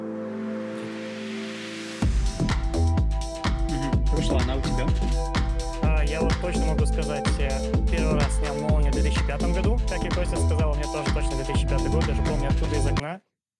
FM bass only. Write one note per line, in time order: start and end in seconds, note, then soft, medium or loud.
2.02 2.37 E1 loud
2.40 2.72 E1 loud
2.74 2.96 E2 loud
3.45 3.91 F1 medium
3.93 4.15 G1 loud
4.17 4.28 E1 loud
4.30 4.63 D2 medium
4.64 4.99 E1 loud
5.02 5.34 G1 loud
5.36 5.82 E1 medium
5.83 6.18 A1 loud
6.21 6.53 A1 loud
6.55 6.77 A1 loud
7.26 7.72 B1 loud
7.74 7.96 C2 loud
7.98 8.09 A1 medium
8.11 8.43 G1 medium
8.69 8.91 A1 loud
8.93 9.39 C2 loud
9.40 9.62 A1 loud
9.64 9.99 E1 loud
10.36 10.58 E2 loud
11.07 11.53 F1 loud
12.26 12.61 E1 loud